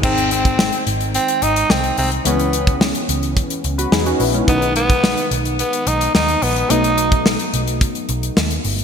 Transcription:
0.02 G#1 D#3 G#3 C4 D#4, kick, crash
0.18 closed hi-hat
0.31 C4, closed hi-hat
0.45 kick, closed hi-hat
0.59 snare
0.73 closed hi-hat
0.87 G#1, closed hi-hat
1.01 closed hi-hat
1.14 C4, closed hi-hat
1.28 closed hi-hat
1.42 G#1 D#4, closed hi-hat
1.56 closed hi-hat
1.70 C2 C4, snare
1.84 closed hi-hat
1.97 C2 C4, open hi-hat
2.12 closed hi-hat
2.24 C#2 E3 G#3 B3 C#4, closed hi-hat
2.39 closed hi-hat
2.53 closed hi-hat
2.67 kick, closed hi-hat
2.81 snare
2.95 closed hi-hat
3.09 C#2, closed hi-hat
3.23 closed hi-hat
3.37 kick, closed hi-hat
3.50 closed hi-hat
3.64 C#2, closed hi-hat
3.78 F#4 B4, closed hi-hat
3.92 E2 D#4 G#4, snare
4.06 C#4 F#4, closed hi-hat
4.20 A#1 B3 E4, open hi-hat
4.34 G#3 C#4, closed hi-hat
4.47 B1 D#3 G#3 B3 D#4, kick, closed hi-hat
4.62 closed hi-hat
4.76 B3, closed hi-hat
4.90 kick, closed hi-hat
5.04 snare
5.17 closed hi-hat
5.31 B1, closed hi-hat
5.45 closed hi-hat
5.59 B3, closed hi-hat
5.73 closed hi-hat
5.87 B1 D#4, closed hi-hat
6.01 closed hi-hat
6.15 D#2 D#4, snare
6.28 closed hi-hat
6.42 A#1 B3, open hi-hat
6.56 closed hi-hat
6.69 B1 F#3 A3 B3 D#4, closed hi-hat
6.84 closed hi-hat
6.98 closed hi-hat
7.12 kick, closed hi-hat
7.26 snare
7.39 closed hi-hat
7.54 B1, closed hi-hat
7.67 closed hi-hat
7.81 kick, closed hi-hat
7.95 closed hi-hat
8.09 B1, closed hi-hat
8.23 closed hi-hat
8.37 D#2, snare
8.51 closed hi-hat
8.64 G1, open hi-hat
8.79 closed hi-hat

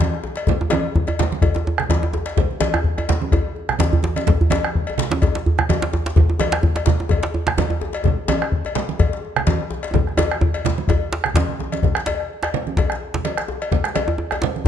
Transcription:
0.00 bombo low, cowbell, djembe slap, high conga
0.15 high conga
0.24 djembe tone
0.36 cowbell, djembe slap
0.47 bombo low, djembe tone, djembe bass, low conga
0.61 djembe tone
0.70 bombo rim, cowbell, djembe slap, djembe tone, high conga
0.95 bombo low, djembe slap, djembe tone
1.07 cowbell, djembe tone
1.19 djembe slap, djembe tone, low conga
1.32 djembe slap, high conga
1.42 bombo low, cowbell, djembe tone, djembe bass
1.55 djembe slap, djembe tone, high conga
1.66 djembe slap, djembe tone
1.78 bombo rim, djembe tone, low conga
1.89 bombo low, cowbell, djembe slap, high conga, djembe tone
2.03 djembe tone, high conga
2.13 djembe tone
2.26 cowbell, djembe slap
2.37 bombo low, high conga, low conga, djembe bass
2.51 high conga
2.60 bombo rim, cowbell, djembe slap, djembe tone, high conga
2.74 bombo rim, djembe tone
2.84 bombo low, djembe slap
2.98 bombo rim, cowbell, djembe tone
3.09 djembe slap, high conga, djembe tone, low conga
3.21 high conga
3.32 bombo low, cowbell, djembe tone, djembe bass
3.56 djembe slap, high conga
3.69 bombo rim, djembe tone, high conga, low conga
3.79 bombo rim, bombo low, cowbell, djembe slap, high conga
3.92 djembe slap, low conga, djembe bass
4.03 djembe slap, high conga, djembe tone
4.16 cowbell, djembe slap, high conga
4.27 bombo low, djembe slap, low conga, djembe bass
4.41 djembe bass
4.50 bombo rim, cowbell, djembe slap, high conga, djembe tone
4.65 bombo rim
4.75 bombo low, djembe slap
4.87 cowbell, djembe tone
4.98 djembe slap, low conga
5.11 djembe slap, high conga
5.22 bombo low, cowbell, djembe tone, djembe bass
5.35 djembe slap, high conga
5.46 djembe slap, djembe bass
5.58 bombo rim, djembe tone, low conga
5.69 bombo low, cowbell, djembe slap, high conga
5.82 djembe slap, high conga
5.93 djembe tone
6.06 djembe slap
6.16 bombo low, djembe bass, low conga
6.30 djembe tone
6.39 bombo rim, cowbell, djembe slap, djembe tone, high conga
6.52 bombo rim, djembe slap
6.63 bombo low, djembe slap, djembe tone
6.76 cowbell, djembe slap, djembe tone
6.86 djembe slap, djembe bass, low conga
6.99 djembe slap, djembe tone
7.09 bombo low, cowbell, djembe tone, djembe bass
7.23 djembe slap, high conga
7.34 djembe slap, djembe tone
7.47 bombo rim, djembe slap, djembe tone, low conga
7.58 bombo low, cowbell, djembe slap, high conga, djembe bass
7.70 djembe tone, high conga
7.81 djembe tone
7.93 cowbell, djembe slap
8.04 bombo low, djembe bass, low conga
8.28 bombo rim, cowbell, djembe slap, djembe tone, high conga
8.42 bombo rim
8.52 bombo low, djembe slap
8.65 cowbell, djembe tone
8.75 djembe slap, low conga
8.89 djembe slap, high conga
8.99 bombo low, cowbell, djembe tone, djembe bass
9.13 djembe slap, high conga
9.25 djembe slap
9.36 bombo rim, djembe tone, low conga
9.47 bombo low, cowbell, djembe slap, high conga
9.59 high conga
9.70 djembe tone
9.83 cowbell, djembe slap
9.94 bombo rim, bombo low, djembe tone, high conga, low conga, djembe bass
10.07 bombo rim, djembe slap
10.17 bombo rim, cowbell, djembe slap, djembe tone, high conga
10.19 djembe tone
10.31 bombo rim, djembe slap
10.41 bombo low, djembe tone
10.54 cowbell, high conga, djembe tone
10.65 djembe slap, djembe tone, low conga
10.78 high conga
10.88 bombo low, cowbell, djembe tone, djembe bass
11.12 djembe slap
11.24 bombo rim, djembe slap, djembe tone, low conga
11.34 bombo rim, bombo low, cowbell, djembe slap, high conga
11.49 low conga
11.59 high conga, djembe tone
11.72 cowbell, djembe slap, high conga
11.83 bombo low, djembe slap, high conga, low conga, djembe bass
11.95 bombo rim, djembe slap
12.06 bombo rim, cowbell, djembe slap, djembe tone
12.20 bombo rim
12.43 bombo rim, cowbell, djembe slap
12.44 djembe slap
12.54 high conga, low conga
12.67 djembe slap, high conga
12.77 bombo low, cowbell, djembe slap, djembe tone, djembe bass
12.90 bombo rim, djembe slap
13.14 djembe slap, djembe tone, low conga
13.25 cowbell, djembe slap, high conga
13.38 bombo rim, djembe slap
13.48 djembe tone
13.62 cowbell, high conga
13.72 bombo low, djembe slap, high conga, djembe bass, low conga
13.84 bombo rim, djembe slap
13.95 bombo rim, cowbell, high conga, djembe tone
14.07 bombo rim, djembe tone
14.18 djembe tone
14.31 bombo rim, cowbell, djembe slap, djembe tone
14.42 djembe slap, high conga, low conga
14.55 djembe slap, high conga

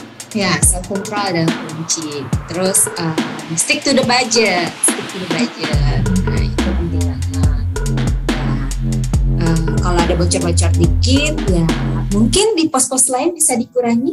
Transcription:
Already playing: riser
0.20 closed hi-hat
0.31 closed hi-hat
0.41 closed hi-hat
0.62 kick, closed hi-hat
0.84 closed hi-hat
0.95 cross-stick, closed hi-hat
1.05 closed hi-hat
1.17 snare
1.27 closed hi-hat
1.48 snare, closed hi-hat
1.69 closed hi-hat
1.90 closed hi-hat
2.02 closed hi-hat
2.12 closed hi-hat
2.33 kick, closed hi-hat
2.54 closed hi-hat
2.65 cross-stick, closed hi-hat
2.75 closed hi-hat
2.87 cross-stick
2.97 closed hi-hat
3.18 snare, closed hi-hat
3.39 closed hi-hat
3.61 closed hi-hat
3.72 closed hi-hat
3.82 closed hi-hat
4.03 kick, closed hi-hat
4.24 closed hi-hat
4.36 cross-stick, closed hi-hat
4.46 closed hi-hat
4.57 snare
4.67 kick, closed hi-hat
4.88 snare, closed hi-hat
5.09 closed hi-hat
5.31 snare
5.63 snare
5.73 F1, kick, closed hi-hat, sub drop
6.06 cross-stick, closed hi-hat
6.16 closed hi-hat
6.27 cross-stick
6.37 kick, closed hi-hat
6.58 C2, snare, closed hi-hat
6.79 F2
7.01 closed hi-hat
7.22 closed hi-hat
7.34 closed hi-hat
7.43 kick, closed hi-hat
7.76 F1, cross-stick, closed hi-hat
7.86 closed hi-hat
7.97 snare
8.07 kick, closed hi-hat
8.28 F1, snare, closed hi-hat
8.71 closed hi-hat
8.92 closed hi-hat
9.04 closed hi-hat
9.13 F1, kick, closed hi-hat
9.46 cross-stick, closed hi-hat
9.56 closed hi-hat
9.68 cross-stick
9.77 kick, closed hi-hat
9.98 C2, snare, closed hi-hat
10.20 F2
10.41 closed hi-hat
10.63 closed hi-hat
10.74 closed hi-hat
10.84 kick, closed hi-hat
11.16 F1, cross-stick, closed hi-hat
11.26 closed hi-hat
11.38 snare
11.48 kick, closed hi-hat
11.69 F1, snare, closed hi-hat
12.11 D#1, closed hi-hat
12.33 G#1, closed hi-hat

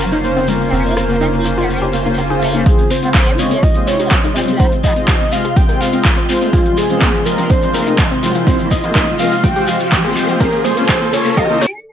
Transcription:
Already playing: F1 C#3 A#3 C#4 F4 A#4 C5
0.00 A#3
0.12 D#4, high conga, shekere
0.24 A#3 C5, shekere
0.36 C4, high conga, shekere
0.48 A#3 A#4, low conga, shekere
0.61 A#3, shekere
0.73 F1 C4, shekere
0.85 A#3, shekere
0.97 A#3, cross-stick, shekere
1.09 A#3, shekere
1.21 D#4, shekere
1.33 A#3, shekere
1.45 A#3, shekere
1.58 F4, shekere
1.69 A#3, swell, shekere
1.81 G4, shekere
1.93 A#3, shekere
2.06 A#3, high conga, shekere
2.18 A#3, shekere
2.29 G#4, high conga, shekere
2.42 A#3, shekere
2.54 A#3, high conga, shekere
2.66 C3 G#3 C4 F4 G#4 C5 C6, kick, closed hi-hat, riser, shekere
2.79 C4, closed hi-hat, shekere
2.90 C4 C5, open hi-hat, shekere
3.03 G#3 C4 F4 C5, closed hi-hat, shekere
3.15 F4, kick, clap, closed hi-hat, shekere
3.27 C4, shekere
3.39 G#3 C4 F4 C#5 D#5, open hi-hat, shekere
3.51 C4, closed hi-hat, shekere
3.63 F4 D#5, kick, closed hi-hat, shekere
3.74 G#3 C4 F4 C5, closed hi-hat, shekere
3.87 C4 C#5, open hi-hat, shekere
3.99 G#3 C4 F4 G4 D#5, closed hi-hat, shekere
4.11 C4, kick, clap, closed hi-hat, shekere
4.24 D#4, closed hi-hat, shekere
4.36 G#3 C4 F4 C5, open hi-hat, shekere
4.48 C4, closed hi-hat, shekere
4.60 G#3 C4 D#4 F4 C5, kick, closed hi-hat, shekere
4.72 C4, closed hi-hat, shekere
4.84 D#5, kick, open hi-hat, shekere
4.96 G#3 C4 F4 C5, closed hi-hat, shekere
5.08 G4, kick, clap, closed hi-hat, shekere
5.20 C4, shekere
5.32 G#3 C4 F4 D#5 F5, open hi-hat, shekere
5.44 G#4, closed hi-hat, shekere
5.56 C4 G5, kick, closed hi-hat, shekere
5.69 G#3 C4 F4 A#4 C5, closed hi-hat, shekere
5.81 C4 F5, open hi-hat, shekere
5.93 G#3 C4 F4 D#5, closed hi-hat, shekere
6.05 C4, kick, clap, closed hi-hat, shekere
6.17 C5, closed hi-hat, shekere
6.29 G#3 C4 F4 C5, open hi-hat, shekere
6.41 C4, closed hi-hat, shekere
6.53 G#3 C4 F4 C5, kick, closed hi-hat, shekere
6.66 F3, closed hi-hat, shekere
6.77 F3 G#4, open hi-hat, shekere
6.89 F3 G#3 C4 F4 C5, closed hi-hat, shekere
7.01 C4, kick, clap, closed hi-hat, shekere
7.14 F3, shekere
7.25 F3 G#3 C4 F4 A#4 D#5, open hi-hat, shekere
7.38 F3, closed hi-hat, shekere
7.49 C4 C5, kick, closed hi-hat, shekere
7.62 F3 G#3 C4 F4 C5, closed hi-hat, shekere
7.74 F3 A#4, open hi-hat, shekere
7.86 G#3 C4 D#4 F4 D#5, closed hi-hat, shekere
7.98 F3, kick, clap, closed hi-hat, shekere
8.10 C4, closed hi-hat, shekere
8.23 F3 G#3 C4 F4 C5, open hi-hat, shekere
8.35 F3, closed hi-hat, shekere
8.47 G#3 C4 F4 C5, kick, closed hi-hat, shekere
8.59 F3, closed hi-hat, shekere
8.71 F3 D#5, kick, open hi-hat, shekere
8.83 F3 G#3 C4 F4 C5, closed hi-hat, shekere
8.95 D#4, kick, clap, closed hi-hat, shekere
9.07 F3, shekere
9.19 F3 G#3 C4 F4 D#5 F5, open hi-hat, shekere
9.32 F4, closed hi-hat, shekere
9.44 F3 G5, kick, closed hi-hat, shekere
9.56 G#3 C4 F4 G4 C5, closed hi-hat, shekere
9.67 F3 F5, open hi-hat, shekere
9.80 F3, closed hi-hat, shekere
9.92 F3, kick, clap, closed hi-hat, shekere
10.04 G#3 C4 F4 G#4 C5, closed hi-hat, shekere
10.16 F3, open hi-hat, shekere
10.28 F3, closed hi-hat, shekere
10.40 F2 C#3 A#3 C#4 F4 A#4 C5, kick, closed hi-hat, shekere
10.53 A#3, closed hi-hat, shekere
10.64 A#3 C5, open hi-hat, shekere
10.77 A#3 C#4 F4 C5, closed hi-hat, shekere
10.89 G4, kick, clap, closed hi-hat, shekere
11.01 A#3, shekere
11.13 A#3 C#4 F4 C#5, open hi-hat, shekere
11.25 A#3, closed hi-hat, shekere
11.37 G4 D#5, kick, closed hi-hat, shekere
11.49 A#3 C#4 F4 C5, closed hi-hat, shekere
11.61 A#3 C#5, cross-stick, open hi-hat, shekere

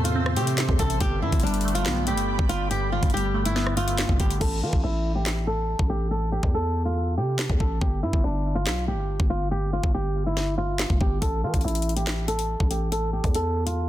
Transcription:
Already playing: E2 A2 C3 E3 A3 C4 A4 C5 E5 C6
0.04 F4, closed hi-hat
0.15 C4
0.26 cross-stick
0.36 C3 A3 G4, closed hi-hat
0.47 closed hi-hat
0.58 snare, clap, closed hi-hat
0.69 E2, kick
0.79 A1 C3 A4, kick, closed hi-hat
0.90 closed hi-hat
1.00 G1 G2 G4 D5 G5 B5, kick, closed hi-hat
1.22 G2 D3 E4
1.32 G1, kick, closed hi-hat
1.40 G1 G3 D4, closed hi-hat
1.47 closed hi-hat
1.54 closed hi-hat
1.61 closed hi-hat
1.65 A3, closed hi-hat
1.75 F4, closed hi-hat
1.86 B1 B3, snare, clap
2.07 A3 G4, closed hi-hat
2.12 G1
2.17 closed hi-hat
2.39 G1, kick
2.49 D3 F4, closed hi-hat
2.71 G2 G4, closed hi-hat
2.92 D3 F4
3.03 G1, kick, closed hi-hat
3.10 G3, closed hi-hat
3.14 G4, closed hi-hat
3.34 A3
3.45 E4, closed hi-hat
3.56 B3, snare
3.67 cross-stick
3.77 A3 F4, closed hi-hat
3.88 closed hi-hat
3.98 snare, clap, closed hi-hat
4.09 F1, kick
4.19 G1 D3 G4, kick, closed hi-hat
4.30 closed hi-hat
4.40 A1 A4, kick, crash
4.62 E3 F4
4.73 A1, kick
4.84 A1 E4
5.15 G4
5.26 snare, clap
5.47 A4
5.79 A1, kick
5.90 G4
6.11 A4
6.32 G4
6.43 E2, kick
6.54 A4
6.85 F4
7.18 C3 G4
7.39 snare, clap
7.50 E2, kick
7.60 A1 A4, kick
7.81 G1 G4, kick
8.03 G2 E4
8.13 G1, kick
8.24 G1 D4
8.55 F4
8.67 B1, snare, clap
8.88 G4
8.93 G1
9.20 G1, kick
9.30 F4
9.51 G4
9.73 F4
9.84 G1, kick
9.94 G4
10.26 E4
10.37 snare
10.58 F4
10.79 snare, clap
10.90 F1, kick
11.01 G1 G4, kick
11.21 A1 A4, kick, closed hi-hat
11.43 E3 F4
11.54 A1, kick, closed hi-hat
11.61 A1 E4, closed hi-hat
11.68 closed hi-hat
11.75 closed hi-hat
11.82 closed hi-hat
11.89 closed hi-hat
11.96 G4, closed hi-hat
12.07 snare, clap
12.28 A4, closed hi-hat
12.39 closed hi-hat
12.60 A1, kick
12.71 G4, closed hi-hat
12.92 A4, closed hi-hat
13.13 G4
13.24 E2, kick, closed hi-hat
13.35 A4, closed hi-hat
13.66 F4, closed hi-hat

